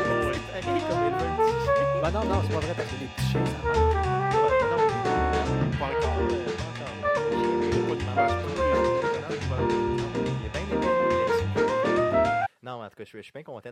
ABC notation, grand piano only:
X:1
M:4/4
L:1/8
Q:"Swing" 1/4=212
K:Gm
V:1 name="Grand piano"
[G,B,DFB] z6 z | z6 z [G,B,_DEB] | z6 z [^F,CDEA] | z8 |
z3 [^F,CDEA]3 [F,CDEA] z | z3 [G,B,DFB] z4 | z3 [G,B,DFB]3 [G,B,DFA] z | z [G,B,DFB] z3 [G,B,DFB] z2 |
z3 [G,B,DFB]3 z [G,B,CEB] | z3 [G,B,CEB] z [G,B,CEF] z2 | z [G,B,CEB] z [G,B,CEF] z [G,B,CEB] z2 |]